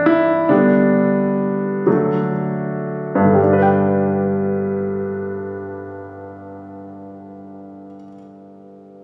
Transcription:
Already playing: E3 A3 C4 D4
0.06 E4
0.49 D3 G3 B3 D4
1.86 D3 F#3 A3
3.15 G2
3.25 D3
3.34 G3
3.43 D4
3.53 B4
3.62 G5

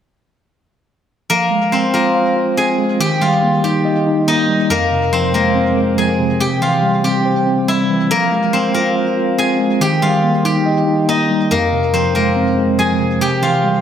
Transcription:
1.30 F3 A#3 A#4
1.51 G#3
1.72 C4 C5
1.94 A#3 F4 A#4
2.15 F5
2.36 F4
2.57 C4 G#4 G#5
2.79 G#3
3.00 D#3 G4 G5
3.21 G3 F4 F5
3.43 A#3
3.64 D#4 G4 G5
3.85 D#5
4.07 D#4
4.28 A#3 D#4 D#5
4.49 G3
4.70 F2 A#3 A#4
4.92 C3
5.13 F3 C4 C5
5.34 G#3 A#3 A#4
5.55 C4
5.76 G#3
5.98 F3 G#4 G#5
6.19 C3
6.40 C3 G4 G5
6.61 E3 F4 F5
6.83 G3
7.04 C4 G4 G5
7.25 C5
7.47 C4
7.68 G3 E4 E5
7.89 E3
8.11 F3 A#3 A#4
8.32 G#3
8.53 C4 C5
8.74 A#3 F4 A#4
8.96 F5
9.17 F4
9.38 C4 G#4 G#5
9.59 G#3
9.81 D#3 G4 G5
10.02 G3 F4 F5
10.23 A#3
10.45 D#4 G4 G5
10.66 D#5
10.87 D#4
11.08 A#3 D#4 D#5
11.30 G3
11.51 F2 A#3 A#4
11.73 C3
11.94 F3 C4 C5
12.15 G#3 A#3 A#4
12.36 C4
12.58 G#3
12.79 F3 G#4 G#5
13.00 C3
13.21 C3 G4 G5
13.42 E3 F4 F5
13.64 G3

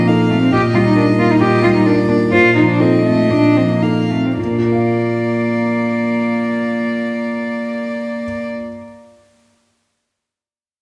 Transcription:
Already playing: A#2 F3 A#3 C4 D#4 A4
0.08 D#4 A4 F5
0.30 A3 C4
0.42 C4
0.52 A#2 G4 D#5
0.74 G3 F4
0.86 D#4
0.96 D4 D#4 A#4
1.18 A#3 F4
1.31 D#4
1.40 A#2 G4 D#5
1.63 G3 F4
1.75 D#4
1.86 D4 D#4 A#4 D5
2.08 A#3 D4
2.32 A#2 F4 C5
2.56 F3 D#4
2.69 D4
2.80 C4 D#4 A4 D#5
3.05 A3 C4
3.30 A#2 D4
3.56 F3 C4
3.70 A#3
3.82 D#4 A4 F5
4.10 A3 C4
4.26 C4
4.37 A#2 A#3 D5
4.44 A#3
4.51 D4
4.58 F4
4.65 A#4
4.72 F5

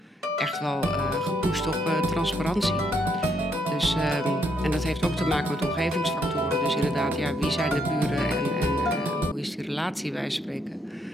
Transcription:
0.23 D5
0.38 E5
0.53 F#5
0.83 G1 G2 F#3 B3 D4 F#4 G4 B4 D5, pandeiro
0.98 G4 B4 D5, pandeiro
1.12 B4, muted cavaquinho stroke, pandeiro
1.26 F#3 B3 D4 G4 B4 D5, pandeiro
1.43 G1 D3 F#4 G4 A4 B4 D5, pandeiro
1.59 G4 B4 D5, pandeiro
1.72 F#3 B3 D4 B4, pandeiro
1.86 F#3 B3 D4 G4 B4 D5, pandeiro
2.03 G1 G2 F#4 G4 B4 D5, pandeiro
2.19 G4 B4 D5, pandeiro
2.32 F#3 B3 D4, muted cavaquinho stroke, pandeiro
2.46 pandeiro
2.63 G1 D3 F#3 B3 D4 F#4 G4 B4 D5, pandeiro
2.78 F#3 B3 D4 G4 B4 D5 E5, pandeiro
2.91 G1 F#3 B3 D4 F#4 G4 B4 D5 F#5, pandeiro
3.05 G4 B4 D5, pandeiro
3.22 F#1 F#2 E3 A3 C#4 F#4 A4 C#5 D#5 E5, pandeiro
3.38 A4 C#5 E5, pandeiro
3.51 E3 A3 C#4 B4, muted cavaquinho stroke, pandeiro
3.65 E3 A3 C#4 A4 C#5 E5, pandeiro
3.82 A1 C#3 F#4 A4 C#5 E5, pandeiro
3.97 A4 C#5 E5, pandeiro
4.11 B4, pandeiro
4.25 F#3 A3 D#4 A4 C#5 E5, pandeiro
4.42 B1 B2 D#4 A4 B4 D#5, pandeiro
4.57 F#3 A3 D#4 A4 B4 D#5, pandeiro
4.71 F#3 A3 D#4, muted cavaquinho stroke, pandeiro
4.85 pandeiro
5.02 B1 F#2 F#3 A3 D#4 A4 B4 D#5, pandeiro
5.17 F#3 A3 D#4 A4 B4 D#5 E5, pandeiro
5.30 D#2 F#3 A3 D#4 A4 B4 D#5 F#5, pandeiro
5.44 A4 B4 D#5, pandeiro
5.61 E2 E3 B3 D4 G4 B4 D5 E5, pandeiro
5.76 G4 B4 E5, pandeiro
5.90 B4, muted cavaquinho stroke, pandeiro
6.04 B3 D4 G4 B4 E5, pandeiro
6.20 E2 B2 D4 G4 A4 B4 E5, pandeiro
6.36 G4 B4 E5, pandeiro
6.51 B3 D4 G4 B4, pandeiro
6.64 B3 D4 G4 B4 E5, pandeiro
6.81 E2 E3 D4 G4 B4 E5, pandeiro
6.97 G4 B4 E5, pandeiro
7.11 B3 D4 G4, muted cavaquinho stroke, pandeiro
7.26 pandeiro
7.41 E2 B2 B3 D4 G4 B4 D5 E5, pandeiro
7.58 G4 B4 E5, pandeiro
7.71 C2 B3 D4 G4 B4 E5 F5, pandeiro
7.85 G4 B4 E5, pandeiro
8.02 B1 B2 F3 A3 D4 F4 A4 B4 D5, pandeiro
8.17 A4 B4 D5, pandeiro
8.31 B4, muted cavaquinho stroke, pandeiro
8.45 F3 A3 D4 A4 B4 D5, pandeiro
8.62 D2 B2 F4 A4 B4 D5, pandeiro
8.77 A4 B4 D5, pandeiro
8.85 F5
8.91 D5, pandeiro
9.05 B3 D4 G#4 A4 B4 D5, pandeiro
9.22 E2 E3 D4 G#4 B4 E5, pandeiro

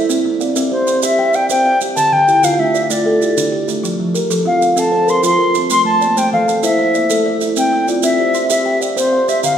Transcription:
Already playing: E4 D5
0.09 C4, maracas
0.25 C4
0.41 D5 F5, maracas
0.56 C4 E5, maracas
0.71 G4 C5
0.87 C6, maracas
1.03 G4 E5, maracas
1.19 G5
1.34 D5 F5 G5, maracas
1.49 C4 C5 G5, maracas
1.66 F5
1.81 G4, maracas
1.96 D3 A5, maracas
2.12 D3 G5
2.28 E4 G4, maracas
2.43 D3 F4 F5, maracas
2.59 A3 D4 E5
2.74 D5, maracas
2.90 A3 F4 D5, maracas
3.06 A4
3.21 E4 G4, maracas
3.37 D3 D4, maracas
3.52 G4
3.68 A3, maracas
3.83 F3, maracas
3.99 F3
4.14 G4 A#4, maracas
4.30 F3 A4, maracas
4.45 C4 F4 F5
4.61 F5, maracas
4.76 C4 A4 A5, maracas
4.92 C5
5.07 A#4 C6, maracas
5.23 F3 F4 C6, maracas
5.38 A#4
5.54 C4, maracas
5.70 A3 C6, maracas
5.85 A3 A5
6.01 A#3 D5, maracas
6.17 A3 C5 G5, maracas
6.33 E3 A4 F5
6.48 A5, maracas
6.63 E4 C5 E5, maracas
6.79 E5
6.94 A#3 D5, maracas
7.10 A3 A4, maracas
7.26 D5
7.41 E4, maracas
7.56 C4 G5, maracas
7.73 C4
7.88 F4 D5, maracas
8.03 C4 E5, maracas
8.19 G4 C5
8.34 C6, maracas
8.50 G4 E5, maracas
8.66 G5
8.81 D5 F5, maracas
8.96 C4 C5, maracas
9.13 F5
9.28 G4 E5, maracas
9.43 D3 F5, maracas

